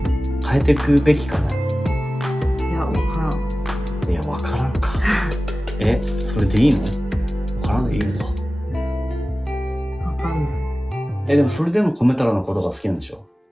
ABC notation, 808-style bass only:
X:1
M:4/4
L:1/16
Q:"Swing 16ths" 1/4=83
K:C
V:1 name="808-style bass" clef=bass
C,,3 C,,4 G,,3 C,3 C,,3 | G,,,6 D,,4 G,,,6 | G,,,3 G,,,4 G,,,3 G,,,2 G,, D,,3 | C,,3 C,,4 C,,3 C,,2 C, G,,3 |]